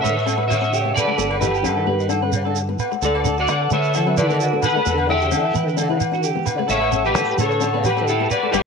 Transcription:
0.01 A2 A3 B4 C#5 E5
0.05 shekere
0.18 shekere
0.26 C#4 A4, low agogo, shekere
0.37 B4, muted nylon-string guitar stroke
0.48 C#5 E5, low agogo, shekere
0.61 C#4, muted clean electric guitar stroke, shekere
0.73 G4, shekere
0.85 B3
0.94 A4 B4 D5, low agogo, shekere
1.07 A3 A4
1.18 G1 B3 A4, shekere
1.31 B4, low agogo
1.40 E4 G4 A4 B4, shekere
1.55 G4, shekere
1.64 G2 C#4 A4, low agogo, shekere
1.77 A4
1.87 G2 B3 B4
2.00 shekere
2.09 D4 A4, low agogo, shekere
2.22 C#4 B4
2.32 low agogo, shekere
2.45 D4 A4
2.56 shekere
2.69 B3
2.79 B4, low agogo, shekere
2.92 A3, muted clean electric guitar stroke, shekere
3.02 D2 A3 A4 D5, shekere
3.15 B4, low agogo
3.25 D4 A4, shekere
3.37 F#4 D5 F#5, shekere
3.48 D3 B3 D5, low agogo, shekere
3.61 A4
3.71 D3 A3 A4 B4 C#5 E5, shekere
3.84 shekere
3.94 D4 A4, low agogo, shekere
4.07 C#4 B4
4.17 A4 B4 D5, low agogo, shekere
4.29 A4, muted nylon-string guitar stroke, shekere
4.40 F#4, shekere
4.53 B3
4.61 A4 B4 F#5, low agogo, shekere
4.76 A3 A4
4.86 E2 B3 A4, shekere
4.98 B4, low agogo
5.09 E4 A4 E5 G5
5.21 G4, shekere
5.32 E3 C#4 A4, low agogo, shekere
5.45 A4
5.54 E3 B3 B4, shekere
5.68 shekere
5.77 D4 A4, low agogo, shekere
5.89 E4 B4
6.01 low agogo, shekere
6.12 D4 F#4, shekere
6.23 G4, shekere
6.36 B3
6.46 B4, low agogo, shekere
6.58 A3 B4
6.68 A1 A3 A4 C#5 E5, shekere
6.81 B4, low agogo
6.91 C#4 A4, shekere
7.04 G4 B4, shekere
7.15 A2 B3 A4, low agogo, shekere
7.27 A4
7.38 A2 A3 A4 B4 C#5, shekere
7.50 shekere
7.60 C#4 A4, low agogo, shekere
7.74 B3 B4
7.84 G4 B4, low agogo, shekere
7.97 A4, muted nylon-string guitar stroke, shekere
8.08 E4 G4 A4, shekere
8.20 B3
8.30 B4 D5, low agogo, shekere
8.43 A3 A4
8.51 G1 G3 B3 D4 E4 G4 B4 D5, low agogo, shekere

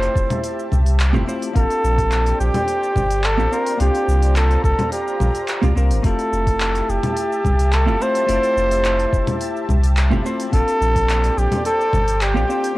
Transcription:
Already playing: A3 C4 E4 F4 G4 C5 E5 A5
0.02 open hi-hat
0.16 F1, kick, shaker
0.30 open hi-hat, low conga, shaker
0.44 open hi-hat, shaker
0.59 shaker
0.72 C2, low conga, shaker
0.86 open hi-hat, shaker
1.00 clap, open hi-hat, shaker
1.13 F1 A3 C4 E4 F4 G4, low conga, shaker
1.26 A3 C4 E4 F4 C5, shaker
1.42 open hi-hat, shaker
1.53 A#1 A#3 C4 D4 F4 A4 C5 D5 G5, kick, open hi-hat, shaker
1.58 G4
1.70 open hi-hat, shaker
1.84 A#1, shaker
1.98 kick, open hi-hat, shaker
2.12 clap, open hi-hat, shaker
2.26 open hi-hat
2.40 A#1 G4, shaker
2.54 open hi-hat, low conga, shaker
2.68 open hi-hat, shaker
2.83 shaker
2.96 G1, kick, low conga, shaker
3.11 open hi-hat, shaker
3.24 A4, clap, open hi-hat, shaker
3.38 A#1 A#3 C4 D4 F4 G4, shaker
3.51 A#3 C4 D4 F4 A#4 C5, shaker
3.66 open hi-hat, shaker
3.77 C2 A#3 C4 D4 F4 G4 A#5, open hi-hat, shaker
3.82 G4
3.95 open hi-hat, shaker
4.08 C2, shaker
4.22 open hi-hat, shaker
4.36 A4, clap, open hi-hat, shaker
4.51 open hi-hat
4.64 C2 A4, kick, shaker
4.79 open hi-hat, low conga, shaker
4.92 G4, open hi-hat, shaker
5.08 shaker
5.20 A#1, low conga, shaker
5.35 open hi-hat, shaker
5.48 clap, open hi-hat, shaker
5.62 C2 A#3 C4 D4 F4 G4, open hi-hat, low conga, shaker
5.75 C2 A#3 C4 D4 F4 A#4, shaker
5.91 G1, open hi-hat, shaker
6.02 F1 A3 C4 E4 F4 G4 A4 E5 A5, kick, open hi-hat, shaker
6.06 G4
6.19 open hi-hat, shaker
6.32 F1, shaker
6.47 kick, open hi-hat, shaker
6.60 clap, open hi-hat, shaker
6.75 open hi-hat
6.89 F1 G4, shaker
7.03 open hi-hat, low conga, shaker
7.17 open hi-hat, shaker
7.32 shaker
7.44 C2, kick, low conga, shaker
7.59 open hi-hat, shaker
7.73 A4, clap, open hi-hat, shaker
7.86 F1 A3 C4 E4 F4 G4, shaker
8.00 A3 C4 E4 F4 C5, shaker
8.15 open hi-hat, shaker
8.26 F1 A3 C4 E4 F4, open hi-hat, shaker
8.31 G4
8.43 open hi-hat, shaker
8.56 F1, shaker
8.71 open hi-hat, shaker
8.85 clap, open hi-hat, shaker
8.99 open hi-hat
9.13 F1, kick, shaker
9.27 open hi-hat, low conga, shaker
9.41 open hi-hat, shaker
9.56 shaker
9.69 C2, low conga, shaker
9.83 open hi-hat, shaker
9.97 clap, open hi-hat, shaker
10.10 F1 A3 C4 E4 F4 G4, low conga, shaker
10.24 A3 C4 E4 F4 C5, shaker
10.40 open hi-hat, shaker
10.51 A#1 A#3 C4 D4 F4 A4 C5 D5 G5, kick, open hi-hat, shaker
10.55 G4
10.68 open hi-hat, shaker
10.81 A#1, shaker
10.96 kick, open hi-hat, shaker
11.09 clap, open hi-hat, shaker
11.24 open hi-hat
11.37 A#1 G4, shaker
11.52 open hi-hat, low conga, shaker
11.65 A4, open hi-hat, shaker
11.81 shaker
11.93 G1, kick, low conga, shaker
12.08 open hi-hat, shaker
12.21 G4, clap, open hi-hat, shaker
12.34 A#1 A#3 C4 D4 F4 G4, shaker
12.48 A#3 C4 D4 F4 C5, shaker
12.64 open hi-hat, shaker

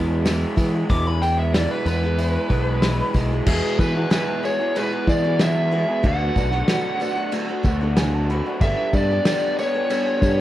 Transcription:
Already playing: E2 E3 G#3 B3 E4
0.25 E2 B2 E3 G#3 B3 E4, snare, open hi-hat, tambourine
0.56 E3 G#3 B3 E4, kick, open hi-hat, tambourine
0.74 E3 G#3 B3 E4
0.89 E2 B2 E3 G#3 B3 E4 D6, kick, open hi-hat, tambourine
1.06 E3 G#3 B3 E4 B5
1.22 E3 G#3 B3 E4 G5, open hi-hat, tambourine
1.38 E5
1.54 E2 B2 E3 G#3 B3 E4 D5, snare, open hi-hat, tambourine
1.71 B4
1.85 E2 E3 G#3 B3 E4 B4, open hi-hat, tambourine
2.02 G#3 B3 E4, snare
2.06 E3
2.18 E4, open hi-hat, tambourine
2.49 B1 E3 G#3 B3 E4, kick, open hi-hat, tambourine
2.82 E2 B2 E3 G#3 B3 E4, snare, open hi-hat, tambourine
3.14 B1 E3 G#3 B3 E4, kick, open hi-hat, tambourine
3.31 E3 G#3 B3 E4
3.46 E2 B2 E3 G#3 B3 E4 F#4 G#4 E5, kick, crash, tambourine
3.79 E3 G#3 B3 E4 F#4 G#4 B4, kick, tambourine
3.95 E3 G#3 B3 E4 F#4 G#4
4.10 E2 B2 E3 G#3 B3 E4 F#4 B4, snare, tambourine, crash
4.14 G#4
4.43 E3 G#3 B3 E4 F#4 G#4 C#5, tambourine
4.58 E3 G#3 B3 E4 F#4 G#4
4.75 E2 B2 E3 G#3 B3 F#4 B4, tambourine, crash
4.90 E3 G#3 B3 F#4
5.07 E3 G#3 B3 E4 F#4 G#4 D5, kick, tambourine
5.24 E3 G#3 B3 E4 F#4 G#4
5.39 E2 B2 E3 B3 E4 G#4 E5, snare, tambourine, crash
5.71 E3 G#3 B3 E4 F#4 G#4
5.88 E3 B3 E4 G#4
6.03 D2 D3 F#3 A3 B3 D4 F#4 B4 D5 F#5, kick, tambourine, crash
6.36 B1 D3 F#3 A3 B3 D4 F#4, kick, tambourine
6.52 A3 B3 D4 F#4, snare
6.68 D3 F#3 A3 B3 D4 F#4, snare, tambourine, crash
7.00 D3 F#3 A3 B3 D4 F#4 D5, tambourine
7.15 A3 B3 D4 F#4
7.32 D3 A3 B3 F#4 F#5, tambourine, crash
7.48 A3 B3 F#4
7.63 D2 D3 F#3 A3 B3 D4 F#4 F#5, kick, tambourine
7.81 A3 B3 D4 F#4
7.97 D3 F#3 A3 D4 F#4 G#5, snare, tambourine, crash
8.15 A5
8.29 D3 F#3 A3 B3 D4 F#4 B5
8.46 A3 B3 D4 F#4
8.61 G1 G2 D3 G3 B3 D4 G4 A4 B4 E5, kick, tambourine, crash
8.93 G2 G3 B3 D4 G4 A4 D5, kick, tambourine
9.10 G3 B3 D4 G4 A4
9.25 G2 D3 G3 B3 D4 G4 A4, snare, tambourine, crash
9.59 G3 B3 D4 G4 A4 C#5, tambourine
9.74 G3 B3 D4 G4 A4
9.90 G3 B3 D4 A4, tambourine, crash
10.06 B3 D4 A4
10.22 G2 G3 B3 D4 G4, kick, tambourine
10.26 A4

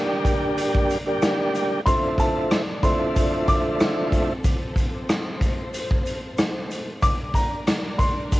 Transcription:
Already playing: D3 G3 A#3 D4 G4 A#4 D5
0.25 kick, closed hi-hat, shaker
0.58 closed hi-hat, shaker
0.75 kick
0.90 closed hi-hat, shaker
1.06 D3 G3 A#3 D4 G4
1.22 cross-stick, snare, closed hi-hat, shaker
1.55 closed hi-hat, shaker
1.85 D3 F3 A3 C4 E4 A4 D5 C6, kick, closed hi-hat, shaker
2.18 A5, kick, closed hi-hat, shaker
2.51 cross-stick, snare, closed hi-hat, shaker
2.82 D3 F3 A3 C4 E4 C6, kick, closed hi-hat, shaker
3.16 kick, closed hi-hat, shaker
3.48 D6, kick, closed hi-hat, shaker
3.80 cross-stick, snare, closed hi-hat, shaker
4.12 kick, closed hi-hat, shaker
4.44 C5, kick, closed hi-hat, shaker
4.76 kick, closed hi-hat, shaker
5.09 cross-stick, snare, closed hi-hat, shaker
5.41 kick, closed hi-hat, shaker
5.74 closed hi-hat, shaker
5.91 kick
6.06 closed hi-hat, shaker
6.38 cross-stick, snare, closed hi-hat, shaker
6.71 closed hi-hat, shaker
7.02 D3 G3 D4 A#4 D5 D6, kick, closed hi-hat, shaker
7.34 A#5, kick, closed hi-hat, shaker
7.67 cross-stick, snare, closed hi-hat, shaker
7.99 C6, kick, closed hi-hat, shaker
8.32 kick, closed hi-hat, shaker

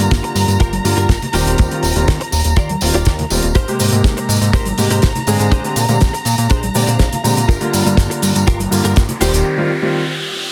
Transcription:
Already playing: A#5
0.00 D3 G3 A#3 F4
0.11 G1, kick, snare, closed hi-hat, tambourine
0.23 muted clean electric guitar stroke, closed hi-hat
0.35 G2, muted clean electric guitar stroke, open hi-hat, tambourine
0.48 G2, closed hi-hat, tambourine
0.60 G1 F4 G4 A#4, kick, closed hi-hat, tambourine
0.73 closed hi-hat, high conga
0.84 G2 D3 G3 A#3 F4, muted clean electric guitar stroke, open hi-hat, tambourine
0.97 G2 F4 G4 A#4, closed hi-hat, tambourine
1.09 G1, kick, snare, closed hi-hat, tambourine
1.22 closed hi-hat, low conga
1.33 D#1 D#3 G3 C4 F4 G4 C5, open hi-hat, tambourine
1.46 D#1, closed hi-hat, tambourine
1.58 D#2, kick, closed hi-hat, tambourine
1.71 D#3 G3 C4 F4, closed hi-hat
1.83 D#1, open hi-hat, tambourine
1.96 D#1 D#3 G3 C4 F4, closed hi-hat, tambourine
2.08 D#2, kick, snare, closed hi-hat, tambourine
2.20 muted clean electric guitar stroke, closed hi-hat
2.32 D#1, muted clean electric guitar stroke, open hi-hat, tambourine
2.44 D#1, closed hi-hat, tambourine
2.56 D#2 F4 G4 D5, kick, closed hi-hat, tambourine
2.69 closed hi-hat, high conga
2.81 D#1 D#3 G3 C4 F4, muted clean electric guitar stroke, open hi-hat, tambourine
2.94 D#1 F4 G4 D5, closed hi-hat, tambourine
3.05 D#2, kick, snare, closed hi-hat, tambourine
3.19 closed hi-hat, low conga
3.30 D#1 D#3 G3 C4 F4, muted clean electric guitar stroke, open hi-hat, tambourine
3.43 D#1, closed hi-hat, tambourine
3.55 G#1 G4 A#4 C5 A#5, kick, closed hi-hat, tambourine, cabasa
3.68 C3 G#3 A#3 G4, closed hi-hat, cabasa
3.80 G#2, open hi-hat, tambourine, cabasa
3.92 G#2 C3 G#3 A#3 G4, closed hi-hat, tambourine, cabasa
4.04 G#1, kick, snare, closed hi-hat, tambourine, cabasa
4.17 muted clean electric guitar stroke, closed hi-hat, cabasa
4.29 G#2, muted clean electric guitar stroke, open hi-hat, tambourine, cabasa
4.41 G#2, closed hi-hat, tambourine, cabasa
4.53 G#1 G4 A#4 C5, kick, closed hi-hat, tambourine, cabasa
4.65 closed hi-hat, high conga, cabasa
4.78 G#2 C3 G#3 A#3 G4, muted clean electric guitar stroke, open hi-hat, tambourine, cabasa
4.90 G#2 G4 A#4 C5, closed hi-hat, tambourine, cabasa
5.02 G#1, kick, snare, closed hi-hat, tambourine, cabasa
5.15 closed hi-hat, low conga, cabasa
5.27 G#2 D3 G#3 C4 G#4, muted clean electric guitar stroke, open hi-hat, tambourine, cabasa
5.39 G#2, closed hi-hat, tambourine, cabasa
5.51 A#1 D4 G4 G#4 C5, kick, closed hi-hat, tambourine, cabasa
5.64 D3 G#3 C4 G4, closed hi-hat, cabasa
5.76 A#2, open hi-hat, tambourine, cabasa
5.88 A#2 D3 G#3 C4 G4, closed hi-hat, tambourine, cabasa
6.01 A#1, kick, snare, closed hi-hat, tambourine, cabasa
6.13 muted clean electric guitar stroke, closed hi-hat, cabasa
6.25 A#2, muted clean electric guitar stroke, open hi-hat, tambourine, cabasa
6.38 A#2, closed hi-hat, tambourine, cabasa
6.50 A#1 D4 G4 G#4 C5, kick, closed hi-hat, tambourine, cabasa
6.63 closed hi-hat, high conga, cabasa
6.74 A#2 D3 G#3 C4 G4 D5, muted clean electric guitar stroke, open hi-hat, tambourine, cabasa
6.87 A#2 D4 G4 G#4 C5, closed hi-hat, tambourine, cabasa
6.99 A#1 F5, kick, snare, closed hi-hat, tambourine, cabasa
7.12 closed hi-hat, low conga, cabasa
7.24 A#2 D3 G#3 C4 G4 A#5, muted clean electric guitar stroke, open hi-hat, tambourine, cabasa
7.37 A#2, closed hi-hat, tambourine, cabasa
7.48 G1 F4 G4 A#4, kick, closed hi-hat, tambourine, riser, cabasa
7.61 D3 G3 A#3 F4, closed hi-hat, cabasa
7.73 G2, open hi-hat, tambourine, cabasa
7.85 G2 D3 G3 A#3 F4, closed hi-hat, tambourine, cabasa
7.97 G1, kick, snare, closed hi-hat, tambourine, cabasa
8.10 muted clean electric guitar stroke, closed hi-hat, cabasa
8.22 G2, muted clean electric guitar stroke, open hi-hat, tambourine, cabasa
8.36 G2, closed hi-hat, tambourine, cabasa
8.47 G1 F4 G4 A#4, kick, closed hi-hat, tambourine, cabasa
8.60 closed hi-hat, high conga, cabasa
8.71 G2 D3 G3 A#3 F4, muted clean electric guitar stroke, open hi-hat, tambourine, cabasa
8.84 G2 F4 G4 A#4, closed hi-hat, tambourine, cabasa
8.96 G1, kick, snare, closed hi-hat, tambourine, cabasa
9.09 closed hi-hat, low conga, cabasa
9.20 D#1 D#3 G3 C4 F4 G4 C5, open hi-hat, tambourine, cabasa
9.34 D#1, closed hi-hat, tambourine, cabasa
9.57 D#3 G3 C4 F4
9.82 D#3 G3 C4 F4

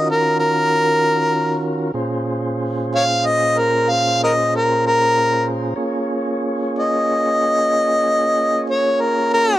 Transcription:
Already playing: D#3 C#4 F4 F#4 A#4
0.11 A#4
0.40 A#4
1.94 A#2 C#4 F4 G#4 C5
2.95 C#5 F5
3.26 D#5
3.59 A#4
3.90 F5
4.24 A#4 D#5
4.56 A#4
4.87 A#4
5.76 A#3 C#4 F4 G#4 C#5
6.79 D#5
8.70 C#5
9.01 A#4
9.34 A#4

